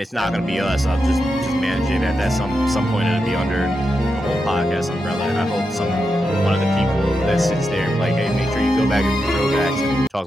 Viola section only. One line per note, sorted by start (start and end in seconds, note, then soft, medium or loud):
0.19 1.17 C#4 medium
1.21 1.70 C#4 medium
1.71 1.79 C#4 medium
1.97 2.22 D#4 medium
2.22 3.22 F4 medium
3.23 4.22 F4 medium
4.25 5.74 G#4 medium
5.76 6.25 G#4 medium
6.26 7.26 A#4 medium
7.26 8.24 G#4 loud
8.28 9.25 G#4 medium
9.28 9.76 G#4 medium
9.78 10.07 G#4 loud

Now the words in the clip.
it's not going to be us i'll just just manage it at that some some point it'll be under the whole podcast umbrella and i hope some one of the people that sits there and be like hey make sure you go back and through throwbacks and talk